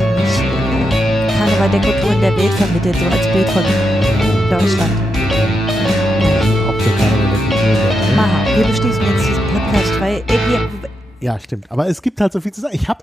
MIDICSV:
0, 0, Header, 1, 6, 480
1, 0, Start_track
1, 0, Tempo, 551978
1, 790, Time_signature, 4, 2, 24, 8
1, 11227, End_track
2, 0, Start_track
2, 0, Title_t, "Electric slide guitar"
2, 0, Program_c, 0, 29
2, 0, Note_on_c, 0, 73, 78
2, 590, Note_off_c, 0, 73, 0
2, 800, Note_on_c, 0, 73, 81
2, 1118, Note_on_c, 0, 75, 78
2, 1124, Note_off_c, 0, 73, 0
2, 1278, Note_off_c, 0, 75, 0
2, 1279, Note_on_c, 0, 73, 88
2, 1364, Note_off_c, 0, 73, 0
2, 1598, Note_on_c, 0, 73, 83
2, 1758, Note_off_c, 0, 73, 0
2, 1768, Note_on_c, 0, 69, 70
2, 2205, Note_off_c, 0, 69, 0
2, 2716, Note_on_c, 0, 73, 89
2, 3032, Note_on_c, 0, 75, 91
2, 3042, Note_off_c, 0, 73, 0
2, 3171, Note_on_c, 0, 73, 81
2, 3194, Note_off_c, 0, 75, 0
2, 3488, Note_off_c, 0, 73, 0
2, 3498, Note_on_c, 0, 73, 84
2, 3542, Note_off_c, 0, 73, 0
2, 3660, Note_on_c, 0, 69, 70
2, 4111, Note_off_c, 0, 69, 0
2, 4619, Note_on_c, 0, 73, 84
2, 4707, Note_off_c, 0, 73, 0
2, 4945, Note_on_c, 0, 75, 85
2, 5086, Note_on_c, 0, 73, 92
2, 5112, Note_off_c, 0, 75, 0
2, 5394, Note_off_c, 0, 73, 0
2, 5405, Note_on_c, 0, 73, 86
2, 5569, Note_on_c, 0, 69, 72
2, 5582, Note_off_c, 0, 73, 0
2, 6025, Note_off_c, 0, 69, 0
2, 6537, Note_on_c, 0, 73, 86
2, 6874, Note_off_c, 0, 73, 0
2, 6874, Note_on_c, 0, 75, 91
2, 7359, Note_on_c, 0, 73, 90
2, 7366, Note_off_c, 0, 75, 0
2, 7514, Note_on_c, 0, 69, 75
2, 7519, Note_off_c, 0, 73, 0
2, 8278, Note_off_c, 0, 69, 0
2, 8489, Note_on_c, 0, 69, 72
2, 8659, Note_off_c, 0, 69, 0
2, 8952, Note_on_c, 0, 69, 74
2, 9249, Note_off_c, 0, 69, 0
2, 11227, End_track
3, 0, Start_track
3, 0, Title_t, "Tonewheel organ"
3, 0, Program_c, 1, 16
3, 0, Note_on_c, 1, 57, 64
3, 0, Note_on_c, 1, 64, 68
3, 0, Note_on_c, 1, 73, 64
3, 761, Note_off_c, 1, 57, 0
3, 761, Note_off_c, 1, 73, 0
3, 763, Note_off_c, 1, 64, 0
3, 786, Note_on_c, 1, 64, 68
3, 790, Note_on_c, 1, 61, 66
3, 796, Note_on_c, 1, 57, 70
3, 2689, Note_off_c, 1, 57, 0
3, 2689, Note_off_c, 1, 61, 0
3, 2691, Note_off_c, 1, 64, 0
3, 2700, Note_on_c, 1, 57, 68
3, 2703, Note_on_c, 1, 61, 65
3, 2712, Note_on_c, 1, 52, 67
3, 2712, Note_on_c, 1, 64, 69
3, 4605, Note_off_c, 1, 57, 0
3, 4607, Note_off_c, 1, 61, 0
3, 4611, Note_off_c, 1, 52, 0
3, 4611, Note_off_c, 1, 64, 0
3, 4645, Note_on_c, 1, 52, 63
3, 4645, Note_on_c, 1, 57, 69
3, 4645, Note_on_c, 1, 64, 69
3, 4646, Note_on_c, 1, 73, 69
3, 6516, Note_off_c, 1, 64, 0
3, 6520, Note_off_c, 1, 73, 0
3, 6526, Note_off_c, 1, 57, 0
3, 6526, Note_on_c, 1, 64, 70
3, 6531, Note_on_c, 1, 73, 67
3, 6536, Note_on_c, 1, 57, 73
3, 6539, Note_off_c, 1, 52, 0
3, 8441, Note_off_c, 1, 73, 0
3, 8443, Note_off_c, 1, 64, 0
3, 8444, Note_off_c, 1, 57, 0
3, 8451, Note_on_c, 1, 76, 65
3, 8452, Note_on_c, 1, 69, 65
3, 8454, Note_on_c, 1, 61, 65
3, 8456, Note_on_c, 1, 64, 70
3, 8841, Note_off_c, 1, 69, 0
3, 8841, Note_off_c, 1, 76, 0
3, 8842, Note_off_c, 1, 61, 0
3, 8843, Note_off_c, 1, 64, 0
3, 11227, End_track
4, 0, Start_track
4, 0, Title_t, "Distorted electric guitar"
4, 0, Program_c, 2, 30
4, 151, Note_on_c, 2, 55, 86
4, 306, Note_off_c, 2, 55, 0
4, 309, Note_on_c, 2, 48, 90
4, 784, Note_off_c, 2, 48, 0
4, 795, Note_on_c, 2, 45, 94
4, 1267, Note_off_c, 2, 45, 0
4, 1278, Note_on_c, 2, 43, 86
4, 1584, Note_off_c, 2, 43, 0
4, 1596, Note_on_c, 2, 48, 85
4, 1747, Note_off_c, 2, 48, 0
4, 1756, Note_on_c, 2, 45, 62
4, 2009, Note_off_c, 2, 45, 0
4, 2084, Note_on_c, 2, 55, 83
4, 2231, Note_off_c, 2, 55, 0
4, 2240, Note_on_c, 2, 45, 61
4, 2491, Note_off_c, 2, 45, 0
4, 2564, Note_on_c, 2, 48, 81
4, 2711, Note_off_c, 2, 48, 0
4, 2718, Note_on_c, 2, 45, 97
4, 3188, Note_off_c, 2, 45, 0
4, 3192, Note_on_c, 2, 43, 95
4, 3501, Note_off_c, 2, 43, 0
4, 3511, Note_on_c, 2, 48, 84
4, 3664, Note_off_c, 2, 48, 0
4, 3681, Note_on_c, 2, 45, 63
4, 3931, Note_off_c, 2, 45, 0
4, 3989, Note_on_c, 2, 55, 90
4, 4144, Note_off_c, 2, 55, 0
4, 4147, Note_on_c, 2, 45, 58
4, 4404, Note_off_c, 2, 45, 0
4, 4469, Note_on_c, 2, 48, 94
4, 4622, Note_off_c, 2, 48, 0
4, 4625, Note_on_c, 2, 45, 90
4, 5102, Note_off_c, 2, 45, 0
4, 5105, Note_on_c, 2, 43, 96
4, 5418, Note_off_c, 2, 43, 0
4, 5437, Note_on_c, 2, 48, 89
4, 5586, Note_off_c, 2, 48, 0
4, 5590, Note_on_c, 2, 45, 64
4, 5846, Note_off_c, 2, 45, 0
4, 5906, Note_on_c, 2, 55, 88
4, 6062, Note_off_c, 2, 55, 0
4, 6071, Note_on_c, 2, 48, 86
4, 6542, Note_off_c, 2, 48, 0
4, 6546, Note_on_c, 2, 45, 101
4, 7023, Note_off_c, 2, 45, 0
4, 7026, Note_on_c, 2, 43, 97
4, 7339, Note_off_c, 2, 43, 0
4, 7358, Note_on_c, 2, 48, 82
4, 7503, Note_off_c, 2, 48, 0
4, 7506, Note_on_c, 2, 45, 67
4, 7764, Note_off_c, 2, 45, 0
4, 7835, Note_on_c, 2, 55, 88
4, 7987, Note_off_c, 2, 55, 0
4, 7993, Note_on_c, 2, 48, 87
4, 8466, Note_off_c, 2, 48, 0
4, 8470, Note_on_c, 2, 45, 87
4, 8480, Note_on_c, 2, 52, 90
4, 8485, Note_on_c, 2, 57, 91
4, 8662, Note_off_c, 2, 45, 0
4, 8667, Note_off_c, 2, 52, 0
4, 8670, Note_off_c, 2, 57, 0
4, 8958, Note_on_c, 2, 45, 94
4, 8963, Note_on_c, 2, 52, 95
4, 8969, Note_on_c, 2, 57, 94
4, 9210, Note_off_c, 2, 45, 0
4, 9213, Note_off_c, 2, 52, 0
4, 9215, Note_off_c, 2, 57, 0
4, 11227, End_track
5, 0, Start_track
5, 0, Title_t, "Picked electric bass"
5, 0, Program_c, 3, 34
5, 0, Note_on_c, 3, 33, 72
5, 131, Note_off_c, 3, 33, 0
5, 152, Note_on_c, 3, 43, 78
5, 300, Note_off_c, 3, 43, 0
5, 315, Note_on_c, 3, 36, 82
5, 759, Note_off_c, 3, 36, 0
5, 793, Note_on_c, 3, 33, 82
5, 1237, Note_off_c, 3, 33, 0
5, 1279, Note_on_c, 3, 31, 80
5, 1572, Note_off_c, 3, 31, 0
5, 1593, Note_on_c, 3, 36, 82
5, 1740, Note_off_c, 3, 36, 0
5, 1749, Note_on_c, 3, 33, 73
5, 2047, Note_off_c, 3, 33, 0
5, 2066, Note_on_c, 3, 43, 81
5, 2216, Note_off_c, 3, 43, 0
5, 2223, Note_on_c, 3, 33, 69
5, 2524, Note_off_c, 3, 33, 0
5, 2552, Note_on_c, 3, 36, 80
5, 2699, Note_off_c, 3, 36, 0
5, 2714, Note_on_c, 3, 33, 83
5, 3158, Note_off_c, 3, 33, 0
5, 3185, Note_on_c, 3, 31, 78
5, 3485, Note_off_c, 3, 31, 0
5, 3512, Note_on_c, 3, 36, 91
5, 3659, Note_off_c, 3, 36, 0
5, 3673, Note_on_c, 3, 33, 71
5, 3969, Note_off_c, 3, 33, 0
5, 3990, Note_on_c, 3, 43, 81
5, 4138, Note_off_c, 3, 43, 0
5, 4154, Note_on_c, 3, 33, 66
5, 4449, Note_off_c, 3, 33, 0
5, 4475, Note_on_c, 3, 36, 83
5, 4621, Note_off_c, 3, 36, 0
5, 4634, Note_on_c, 3, 33, 81
5, 5078, Note_off_c, 3, 33, 0
5, 5121, Note_on_c, 3, 31, 86
5, 5413, Note_off_c, 3, 31, 0
5, 5434, Note_on_c, 3, 36, 89
5, 5580, Note_off_c, 3, 36, 0
5, 5592, Note_on_c, 3, 33, 74
5, 5889, Note_off_c, 3, 33, 0
5, 5909, Note_on_c, 3, 43, 78
5, 6058, Note_off_c, 3, 43, 0
5, 6069, Note_on_c, 3, 36, 82
5, 6515, Note_off_c, 3, 36, 0
5, 6554, Note_on_c, 3, 33, 85
5, 6998, Note_off_c, 3, 33, 0
5, 7033, Note_on_c, 3, 31, 75
5, 7329, Note_off_c, 3, 31, 0
5, 7359, Note_on_c, 3, 36, 84
5, 7503, Note_off_c, 3, 36, 0
5, 7510, Note_on_c, 3, 33, 70
5, 7808, Note_off_c, 3, 33, 0
5, 7847, Note_on_c, 3, 43, 77
5, 7987, Note_off_c, 3, 43, 0
5, 8001, Note_on_c, 3, 36, 76
5, 8442, Note_off_c, 3, 36, 0
5, 8468, Note_on_c, 3, 33, 84
5, 8647, Note_off_c, 3, 33, 0
5, 8950, Note_on_c, 3, 33, 83
5, 9248, Note_off_c, 3, 33, 0
5, 11227, End_track
6, 0, Start_track
6, 0, Title_t, "Drums"
6, 150, Note_on_c, 9, 48, 60
6, 231, Note_off_c, 9, 48, 0
6, 231, Note_on_c, 9, 48, 57
6, 315, Note_on_c, 9, 47, 70
6, 318, Note_off_c, 9, 48, 0
6, 402, Note_off_c, 9, 47, 0
6, 631, Note_on_c, 9, 43, 78
6, 708, Note_off_c, 9, 43, 0
6, 708, Note_on_c, 9, 43, 69
6, 791, Note_on_c, 9, 36, 93
6, 793, Note_on_c, 9, 42, 70
6, 795, Note_off_c, 9, 43, 0
6, 878, Note_off_c, 9, 36, 0
6, 880, Note_off_c, 9, 42, 0
6, 1118, Note_on_c, 9, 42, 56
6, 1205, Note_off_c, 9, 42, 0
6, 1270, Note_on_c, 9, 42, 69
6, 1285, Note_on_c, 9, 38, 96
6, 1357, Note_off_c, 9, 42, 0
6, 1372, Note_off_c, 9, 38, 0
6, 1593, Note_on_c, 9, 36, 95
6, 1597, Note_on_c, 9, 42, 61
6, 1680, Note_off_c, 9, 36, 0
6, 1684, Note_off_c, 9, 42, 0
6, 1752, Note_on_c, 9, 36, 78
6, 1756, Note_on_c, 9, 42, 77
6, 1839, Note_off_c, 9, 36, 0
6, 1843, Note_off_c, 9, 42, 0
6, 2073, Note_on_c, 9, 42, 61
6, 2160, Note_off_c, 9, 42, 0
6, 2233, Note_on_c, 9, 42, 77
6, 2248, Note_on_c, 9, 38, 92
6, 2320, Note_off_c, 9, 42, 0
6, 2335, Note_off_c, 9, 38, 0
6, 2552, Note_on_c, 9, 36, 91
6, 2557, Note_on_c, 9, 42, 61
6, 2639, Note_off_c, 9, 36, 0
6, 2644, Note_off_c, 9, 42, 0
6, 2709, Note_on_c, 9, 42, 73
6, 2710, Note_on_c, 9, 36, 91
6, 2796, Note_off_c, 9, 42, 0
6, 2797, Note_off_c, 9, 36, 0
6, 3034, Note_on_c, 9, 42, 52
6, 3121, Note_off_c, 9, 42, 0
6, 3193, Note_on_c, 9, 42, 66
6, 3207, Note_on_c, 9, 38, 84
6, 3280, Note_off_c, 9, 42, 0
6, 3294, Note_off_c, 9, 38, 0
6, 3510, Note_on_c, 9, 42, 56
6, 3511, Note_on_c, 9, 36, 91
6, 3597, Note_off_c, 9, 42, 0
6, 3598, Note_off_c, 9, 36, 0
6, 3670, Note_on_c, 9, 36, 78
6, 3670, Note_on_c, 9, 42, 72
6, 3757, Note_off_c, 9, 36, 0
6, 3757, Note_off_c, 9, 42, 0
6, 3992, Note_on_c, 9, 42, 56
6, 4079, Note_off_c, 9, 42, 0
6, 4151, Note_on_c, 9, 42, 70
6, 4165, Note_on_c, 9, 38, 101
6, 4237, Note_off_c, 9, 42, 0
6, 4252, Note_off_c, 9, 38, 0
6, 4473, Note_on_c, 9, 36, 98
6, 4475, Note_on_c, 9, 42, 59
6, 4560, Note_off_c, 9, 36, 0
6, 4562, Note_off_c, 9, 42, 0
6, 4632, Note_on_c, 9, 36, 91
6, 4632, Note_on_c, 9, 42, 70
6, 4719, Note_off_c, 9, 36, 0
6, 4719, Note_off_c, 9, 42, 0
6, 4950, Note_on_c, 9, 42, 54
6, 5037, Note_off_c, 9, 42, 0
6, 5110, Note_on_c, 9, 42, 71
6, 5125, Note_on_c, 9, 38, 93
6, 5197, Note_off_c, 9, 42, 0
6, 5212, Note_off_c, 9, 38, 0
6, 5431, Note_on_c, 9, 36, 97
6, 5434, Note_on_c, 9, 42, 61
6, 5518, Note_off_c, 9, 36, 0
6, 5521, Note_off_c, 9, 42, 0
6, 5588, Note_on_c, 9, 42, 75
6, 5590, Note_on_c, 9, 36, 73
6, 5675, Note_off_c, 9, 42, 0
6, 5677, Note_off_c, 9, 36, 0
6, 5911, Note_on_c, 9, 42, 60
6, 5998, Note_off_c, 9, 42, 0
6, 6068, Note_on_c, 9, 42, 79
6, 6083, Note_on_c, 9, 38, 100
6, 6155, Note_off_c, 9, 42, 0
6, 6170, Note_off_c, 9, 38, 0
6, 6389, Note_on_c, 9, 42, 61
6, 6475, Note_off_c, 9, 42, 0
6, 6566, Note_on_c, 9, 38, 48
6, 6653, Note_off_c, 9, 38, 0
6, 6724, Note_on_c, 9, 38, 46
6, 6811, Note_off_c, 9, 38, 0
6, 6966, Note_on_c, 9, 38, 55
6, 7028, Note_on_c, 9, 48, 55
6, 7053, Note_off_c, 9, 38, 0
6, 7115, Note_off_c, 9, 48, 0
6, 7351, Note_on_c, 9, 48, 65
6, 7431, Note_on_c, 9, 47, 61
6, 7438, Note_off_c, 9, 48, 0
6, 7509, Note_on_c, 9, 36, 86
6, 7518, Note_off_c, 9, 47, 0
6, 7596, Note_off_c, 9, 36, 0
6, 7670, Note_on_c, 9, 47, 56
6, 7757, Note_off_c, 9, 47, 0
6, 7826, Note_on_c, 9, 45, 78
6, 7913, Note_off_c, 9, 45, 0
6, 7986, Note_on_c, 9, 45, 75
6, 8073, Note_off_c, 9, 45, 0
6, 8147, Note_on_c, 9, 43, 68
6, 8234, Note_off_c, 9, 43, 0
6, 8308, Note_on_c, 9, 43, 82
6, 8391, Note_off_c, 9, 43, 0
6, 8391, Note_on_c, 9, 43, 71
6, 8471, Note_on_c, 9, 36, 96
6, 8478, Note_off_c, 9, 43, 0
6, 8485, Note_on_c, 9, 38, 83
6, 8558, Note_off_c, 9, 36, 0
6, 8572, Note_off_c, 9, 38, 0
6, 8949, Note_on_c, 9, 49, 74
6, 8951, Note_on_c, 9, 36, 86
6, 9036, Note_off_c, 9, 49, 0
6, 9037, Note_off_c, 9, 36, 0
6, 11227, End_track
0, 0, End_of_file